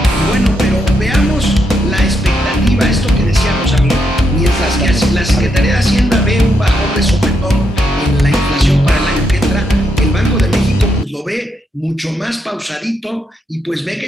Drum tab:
CC |x---------------|----------------|x---------------|----------------|
RD |--x-x-x-x-x-x-x-|x-x-x-x-x-x-x-x-|--x-x-x-x-x-x-x-|x-x-x-x-x-x-x-x-|
SD |----o-------o---|----o-------o---|----o-------o---|----o-------o---|
BD |o--o--o-o--o--o-|o--o--o-o--o--o-|o--o--o-o--o--o-|o--o--o-o--o--o-|

CC |x---------------|
RD |--x-x-x-x-x-x-x-|
SD |----o-------o---|
BD |o--o--o-o--o--o-|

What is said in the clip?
Y bueno, pero veamos la expectativa, esto que decíamos, amigo. Mientras que la. Secretaría de Hacienda ve un bajón de sopetón en la inflación para el año que entra, el Banco de México pues lo ve mucho más pausadito y pues ve que